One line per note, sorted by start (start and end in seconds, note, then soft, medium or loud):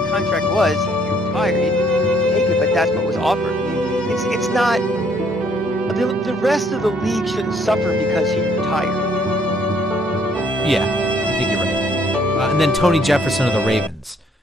0.00 1.29 D2 medium
0.00 0.19 A2 soft
0.00 0.19 B2 soft
0.00 3.16 F#3 medium
0.00 1.35 D5 loud
0.19 0.56 A2 soft
0.43 0.65 G2 soft
0.65 1.02 A2 soft
0.87 1.24 A4 medium
1.11 1.48 A2 soft
1.33 3.12 D2 medium
1.33 1.76 A4 medium
1.33 3.16 C5 medium
1.57 1.93 F#4 medium
1.78 2.26 F#4 medium
1.78 2.02 G4 soft
2.03 2.39 A2 soft
2.24 2.48 G2 soft
2.24 3.14 A4 medium
2.48 2.84 A2 soft
2.71 3.07 A4 soft
2.93 3.15 A2 soft
3.14 4.93 E2 medium
3.14 7.68 G3 medium
3.14 4.04 G4 medium
3.14 5.86 B4 medium
3.39 3.75 B2 soft
3.62 3.84 C3 soft
3.84 4.20 B2 soft
4.06 4.29 A2 soft
4.06 4.53 F#4 medium
4.30 4.65 B2 soft
4.51 4.97 G4 medium
4.51 4.88 G4 medium
4.75 5.11 B2 soft
4.96 6.73 E2 soft
4.96 5.42 A4 medium
5.19 5.55 E4 soft
5.41 5.64 F#4 soft
5.41 6.79 G4 medium
5.65 6.01 B2 soft
5.88 6.10 A2 soft
6.11 6.46 B2 soft
6.32 6.68 G4 soft
6.55 6.78 B2 soft
6.77 8.54 D2 medium
6.77 7.66 F#4 medium
7.02 7.37 A2 soft
7.24 7.46 B2 soft
7.46 7.82 A2 soft
7.66 7.91 G2 soft
7.66 10.35 F#3 medium
7.66 8.59 A4 medium
7.66 8.59 C5 medium
7.92 8.27 A2 soft
8.13 8.49 A4 soft
8.36 8.72 A2 soft
8.57 10.32 D2 soft
8.57 9.46 F#4 medium
8.57 10.35 D5 medium
8.80 9.16 F#4 soft
9.02 9.25 G4 soft
9.25 9.60 A2 soft
9.47 9.69 G2 soft
9.47 10.37 F#4 medium
9.69 10.05 A2 soft
9.91 10.26 A4 medium
10.13 10.36 A2 soft
10.35 12.09 C2 medium
10.35 13.87 G3 medium
10.35 11.26 G4 medium
10.35 12.15 E5 loud
10.59 10.94 G2 soft
10.81 11.03 A2 soft
11.03 11.38 G2 soft
11.24 11.47 F#2 soft
11.24 12.16 E4 medium
11.48 11.83 G2 soft
11.69 12.04 C5 medium
11.92 12.27 G2 medium
12.13 13.87 C2 medium
12.13 12.60 A4 medium
12.13 13.04 D5 medium
12.36 12.71 E4 medium
12.58 12.80 F#4 soft
12.58 13.03 G4 medium
12.80 13.16 G2 medium
13.03 13.25 F#2 soft
13.03 13.49 E4 medium
13.03 13.87 E5 medium
13.25 13.61 G2 soft
13.47 13.87 G4 medium
13.47 13.83 C5 medium
13.69 13.87 G2 soft